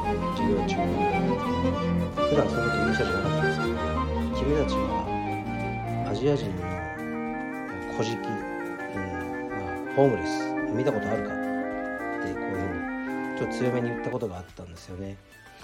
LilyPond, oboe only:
\new Staff \with { instrumentName = "Oboe" } { \time 3/4 \key g \phrygian \tempo 4 = 167 r2. | r2. | \key ees \major r2. | r2. |
r2. | r2. | ees'8 f'8 g'8 ees'8 f'8 g'8 | bes'4. aes'8 c''8 bes'8 |
f'8 g'8 aes'8 f'8 g'8 aes'8 | c''4. bes'8 d''8 c''8 | f'8 g'8 aes'8 f'8 g'8 aes'8 | g'8 aes'8 bes'8 g'8 aes'8 bes'8 |
c''4. g'8 f'8 d'8 | }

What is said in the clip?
授業中に普段そういうこと言う人じゃなかったんですけど君たちはアジア人の古事記、うん、まあホームレス見たことあるか？ってこういうふうにちょっと強めに言ったことがあったんですよね。